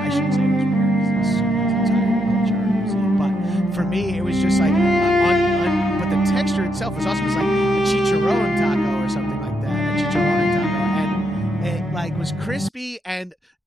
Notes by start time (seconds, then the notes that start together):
Already playing: G2 D3 A#3 D4
0.10 G3
0.31 C4 D4
0.52 G3
0.73 A#3 D4
0.95 A#3
1.16 A#1
1.38 A#2
1.60 G3
1.82 A3
2.05 G3
2.26 A#2
2.47 A3 D4
2.70 G3
2.90 G3 D4
3.12 G3
3.33 F3 D4
3.55 G3
3.76 C2
4.00 G2
4.24 G3 C4
4.51 A3
4.75 G3 F4
5.00 G2
5.24 C4
5.46 G3
5.66 D#4
5.89 G3
6.11 D4 D#4
6.32 C4
6.54 C2
6.76 C3
6.97 G#3 D#4
7.20 A#3
7.40 G#3 G4
7.63 C3
7.84 C4
8.08 G#3
8.30 D#4 F4
8.53 G#3
8.75 D#4
8.99 C4
9.21 D2
9.45 A2
9.68 F#3 D4
9.92 G3
10.14 D#2 F4
10.36 A#2
10.61 G3 D#4
10.86 A3
11.10 D2 F#3
11.35 A2
11.60 D3
11.87 D#3
12.14 G2 F#3
12.41 G3